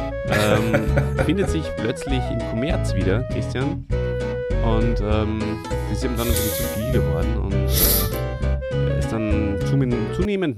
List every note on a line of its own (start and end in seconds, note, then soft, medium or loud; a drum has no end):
0.00 0.22 A1 medium
0.00 0.11 E5 medium
0.11 0.43 C#5 loud
0.25 0.74 B1 medium
0.25 0.47 B2 medium
0.25 0.47 F#3 medium
0.25 0.47 A3 medium
0.25 0.47 D#4 medium
0.25 0.47 F#4 medium
0.42 0.75 B4 medium
0.57 0.67 B2 medium
0.57 0.68 F#3 medium
0.57 0.68 A3 medium
0.57 0.68 D#4 medium
0.57 0.68 F#4 medium
0.74 1.14 A4 medium
0.87 1.12 C#2 medium
0.87 1.07 B2 medium
0.87 1.07 F#3 medium
0.87 1.07 A3 medium
0.87 1.07 D#4 medium
0.87 1.08 F#4 medium
1.15 1.43 D#2 medium
1.15 1.28 B2 medium
1.15 1.28 F#3 medium
1.15 1.28 A3 medium
1.15 1.28 D#4 medium
1.15 1.29 F#4 medium
1.15 1.33 A4 medium
1.35 1.46 G#4 medium
1.47 1.96 E2 medium
1.47 1.67 E3 medium
1.47 1.67 B3 medium
1.47 1.67 D#4 medium
1.47 1.56 G#4 medium
1.47 1.68 G#4 medium
1.65 1.99 C#5 medium
1.77 1.88 E3 medium
1.77 1.89 B3 medium
1.77 1.89 D#4 medium
1.77 1.89 G#4 medium
1.97 2.09 B4 medium
2.08 2.57 B1 medium
2.08 2.28 E3 medium
2.08 2.28 B3 medium
2.08 2.29 D#4 medium
2.08 2.29 G#4 medium
2.08 2.27 F#5 medium
2.26 2.56 E5 medium
2.40 2.50 E3 medium
2.40 2.50 B3 medium
2.40 2.50 D#4 medium
2.40 2.50 G#4 medium
2.57 2.85 E5 medium
2.69 3.17 A1 medium
2.69 2.89 C#3 medium
2.69 2.89 E3 medium
2.69 2.89 A3 medium
2.69 2.89 C#4 medium
2.69 2.89 G#4 medium
2.88 3.19 C#5 medium
3.01 3.10 C#3 medium
3.01 3.11 E3 medium
3.01 3.11 A3 medium
3.01 3.11 C#4 medium
3.01 3.11 G#4 medium
3.17 3.50 D#5 medium
3.29 3.78 E1 medium
3.29 3.49 C#3 medium
3.29 3.50 E3 medium
3.29 3.50 A3 medium
3.29 3.50 C#4 medium
3.29 3.50 G#4 medium
3.61 3.71 C#3 medium
3.61 3.71 E3 medium
3.61 3.71 A3 medium
3.61 3.71 C#4 medium
3.61 3.71 G#4 medium
3.90 4.38 B1 medium
3.90 4.10 B2 medium
3.90 4.10 F#3 medium
3.90 4.10 A3 medium
3.90 4.10 D#4 medium
3.90 4.11 F#4 medium
3.90 4.55 B4 loud
4.20 4.30 B2 medium
4.20 4.31 F#3 medium
4.20 4.31 A3 medium
4.20 4.31 D#4 medium
4.20 4.31 F#4 medium
4.50 4.98 F#1 medium
4.50 4.70 B2 medium
4.50 4.70 F#3 medium
4.50 4.70 A3 medium
4.50 4.70 D#4 medium
4.50 4.70 F#4 medium
4.50 4.70 C#5 loud
4.72 5.02 B4 loud
4.81 4.91 B2 medium
4.81 4.91 F#3 medium
4.81 4.91 A3 medium
4.81 4.91 D#4 medium
4.81 4.91 F#4 medium
5.01 5.11 A4 medium
5.10 5.58 E2 medium
5.10 5.30 E3 medium
5.10 5.31 B3 medium
5.10 5.31 D#4 medium
5.10 5.98 E4 medium
5.10 5.31 G#4 medium
5.40 5.51 E3 medium
5.40 5.51 B3 medium
5.40 5.52 D#4 medium
5.40 5.64 G#4 medium
5.40 5.52 G#4 loud
5.64 5.70 A4 medium
5.70 6.18 B1 medium
5.70 5.90 E3 medium
5.70 5.90 B3 medium
5.70 5.90 D#4 medium
5.70 5.90 G#4 medium
5.70 5.87 B4 medium
5.87 6.00 G#4 medium
6.01 6.12 E3 medium
6.01 6.12 B3 medium
6.01 6.12 D#4 medium
6.01 6.29 E4 medium
6.01 6.12 G#4 medium
6.24 6.35 C#5 medium
6.29 6.59 E2 medium
6.29 6.51 E3 medium
6.33 6.51 B3 medium
6.33 6.51 D#4 medium
6.33 6.52 G#4 medium
6.33 6.50 B4 loud
6.51 6.83 C#5 loud
6.60 6.89 D#2 medium
6.60 6.72 E3 medium
6.60 6.73 B3 loud
6.60 6.73 D#4 medium
6.60 6.73 G#4 medium
6.81 6.92 D#5 loud
6.89 7.19 C#2 medium
6.89 7.11 E3 medium
6.89 7.11 B3 medium
6.93 7.12 D#4 medium
6.93 7.12 G#4 medium
6.93 7.37 B4 loud
7.20 7.49 B1 medium
7.20 7.32 E3 medium
7.20 7.32 B3 medium
7.20 7.32 D#4 medium
7.20 7.32 G#4 medium
7.50 7.79 C2 medium
7.50 7.70 C3 medium
7.50 7.71 G3 medium
7.50 7.71 B3 medium
7.50 7.71 E4 medium
7.50 7.71 G4 medium
7.50 7.75 G4 medium
7.73 8.31 A4 medium
7.81 8.09 A1 loud
7.81 7.92 C3 medium
7.81 7.92 G3 medium
7.81 7.92 B3 medium
7.81 7.92 E4 medium
7.81 7.93 G4 medium
8.00 8.05 D5 loud
8.10 8.39 B1 medium
8.10 8.31 C3 medium
8.10 8.31 G3 medium
8.10 8.32 B3 medium
8.10 8.32 G4 medium
8.10 8.50 C5 loud
8.14 8.32 E4 medium
8.41 8.57 C2 medium
8.41 8.52 C3 medium
8.41 8.52 G3 medium
8.41 8.52 B3 medium
8.41 8.53 E4 medium
8.41 8.53 G4 medium
8.59 8.74 C5 loud
8.59 muted upright bass stroke soft
8.71 8.99 C#2 medium
8.71 8.91 C#3 medium
8.71 8.90 E3 medium
8.71 8.91 B3 medium
8.71 8.91 C#4 medium
8.71 8.91 G#4 medium
8.71 8.89 B4 loud
8.90 9.19 C#5 loud
8.99 9.17 D#2 medium
8.99 9.12 C#3 loud
8.99 9.12 E3 medium
8.99 9.12 B3 medium
8.99 9.12 C#4 loud
8.99 9.12 G#4 medium
9.18 9.33 D#5 loud
9.18 muted upright bass stroke soft
9.30 9.59 E2 medium
9.30 9.50 C#3 medium
9.30 9.51 E3 medium
9.30 9.51 B3 medium
9.30 9.51 C#4 medium
9.30 9.51 G#4 medium
9.30 9.79 B4 loud
9.60 9.89 C#2 medium
9.60 9.71 C#3 medium
9.60 9.72 E3 medium
9.60 9.72 B3 loud
9.60 9.72 C#4 medium
9.60 9.72 G#4 medium
9.89 10.19 B1 medium
9.89 10.10 B2 medium
9.89 10.11 F#3 medium
9.89 10.11 A3 medium
9.89 10.11 D#4 medium
9.89 10.11 F#4 medium
9.89 10.08 G#4 medium
10.09 10.25 A4 medium
10.20 10.25 D#2 medium
10.20 10.25 B2 medium
10.20 10.25 F#3 medium
10.20 10.25 A3 medium